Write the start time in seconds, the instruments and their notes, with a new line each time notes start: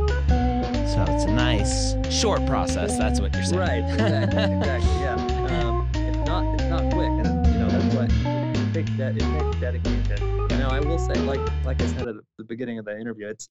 Already playing: tonewheel organ G#4
0.08 tonewheel organ C#2 B4, kick, hi-hat pedal, ride
0.28 tonewheel organ B3, kick, crash
0.40 tonewheel organ B1
0.61 tonewheel organ B1, snare
0.74 tonewheel organ G#1 D4, kick, hi-hat pedal, ride
0.94 ride
1.06 tonewheel organ A1 D4, kick, ride
1.27 tonewheel organ D#4, snare
1.39 tonewheel organ B1, kick, hi-hat pedal, ride
1.59 tonewheel organ C4, ride
1.71 tonewheel organ G#1, kick, ride
2.04 tonewheel organ D#2, kick, hi-hat pedal, ride
2.24 ride
2.36 tonewheel organ C2, kick, ride
2.57 tonewheel organ C2
2.69 tonewheel organ D#2, kick, hi-hat pedal, ride
2.82 tonewheel organ G#3
2.89 tonewheel organ D#2 B3, ride
3.01 tonewheel organ C#2, kick, ride
3.33 tonewheel organ F#2 C#4, kick, hi-hat pedal, ride
3.53 ride
3.66 tonewheel organ E2 C#4, kick, ride
3.98 tonewheel organ G#2 E4, kick, hi-hat pedal, ride
4.28 tonewheel organ F#2 C#4, kick, ride
4.33 tonewheel organ D4
4.64 tonewheel organ E2 F4, kick, hi-hat pedal, ride
4.84 tonewheel organ F#4, kick, crash
4.95 tonewheel organ D#2
5.15 tonewheel organ D#2, snare
5.29 tonewheel organ C#2, kick, hi-hat pedal, ride
5.40 tonewheel organ A#1
5.48 tonewheel organ F#1 F4, ride
5.61 tonewheel organ B1, kick, ride
5.94 tonewheel organ A1 D#4, kick, hi-hat pedal, ride
6.14 ride
6.22 tonewheel organ D4
6.26 tonewheel organ G#1 D#4, kick, ride
6.58 tonewheel organ C2 C4, kick, hi-hat pedal, ride
6.78 ride
6.91 tonewheel organ B1 D#4, kick, ride
7.23 tonewheel organ D#2 B3, hi-hat pedal, high tom
7.44 tonewheel organ A#3, kick, crash
7.56 tonewheel organ F#2
7.68 snare
7.79 snare
7.89 tonewheel organ A2, snare, hi-hat pedal
8.09 kick, crash
8.21 tonewheel organ B2 D4, kick
8.43 tonewheel organ D#4
8.54 tonewheel organ G#2, kick, snare, hi-hat pedal, ride
8.74 ride
8.87 tonewheel organ A2, kick, ride
9.19 tonewheel organ D2 F#4, kick, snare, hi-hat pedal, ride
9.39 tonewheel organ G#4, ride
9.52 tonewheel organ E2, kick, ride
9.84 tonewheel organ G1, kick, snare, hi-hat pedal, ride
10.05 ride
10.17 tonewheel organ G#1, kick, ride
10.21 tonewheel organ G4
10.39 tonewheel organ G#4
10.50 tonewheel organ A1, kick, snare, hi-hat pedal, ride
10.70 tonewheel organ G4, ride
10.82 tonewheel organ B1 F#4, kick, ride
11.14 tonewheel organ D#2 G#4, kick, snare, hi-hat pedal, ride
11.34 tonewheel organ A4, ride
11.47 tonewheel organ D2, kick, ride
11.79 tonewheel organ E2, kick, snare, hi-hat pedal, ride
11.99 tonewheel organ E2 G#4, ride